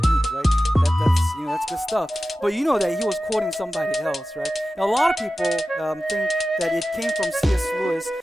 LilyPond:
<<
  \new Staff \with { instrumentName = "Flute" } { \time 4/4 \key a \lydian \tempo 4 = 146 e'''8 e'''8 dis'''8. cis'''16 b''4. a''8 | fis''8 e''8 dis''8. cis''16 r8 dis''4. | e''8 e''8 dis''8. cis''16 r8 dis''4 e''8 | fis''8 e''8 dis''8. cis''16 r8 dis''4. |
e''8 e''8 dis''8. cis''16 b'4. b'8 | }
  \new Staff \with { instrumentName = "808-style bass" } { \clef bass \time 4/4 \key a \lydian a,,8 r8 a,,8. e,8 a,16 e,8 r4 | r1 | r1 | r1 |
r1 | }
  \new DrumStaff \with { instrumentName = "Drums" } \drummode { \time 4/4 hh8 hh8 \tuplet 3/2 { hh16 hh16 hh16 hh16 r16 r16 } hh8. hh16 r4 | hh8 hh8 \tuplet 3/2 { hh16 hh16 hh16 hh16 r16 r16 } r8. hh16 r16 hh16 hh8 | hh8 hh8 hh8 hh8 hh8. hh16 hh4 | hh8 hh8 \tuplet 3/2 { hh16 hh16 hh16 hh16 r16 r16 } r8. hh16 r16 hh16 hh8 |
hh8 hh8 \tuplet 3/2 { hh16 hh16 hh16 hh16 r16 r16 } <bd sn>4 r4 | }
>>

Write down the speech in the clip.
deep, right? That that's you know that's good stuff. But you know that he was quoting somebody else, right? And a lot of people um, think that it came from C.S. Lewis,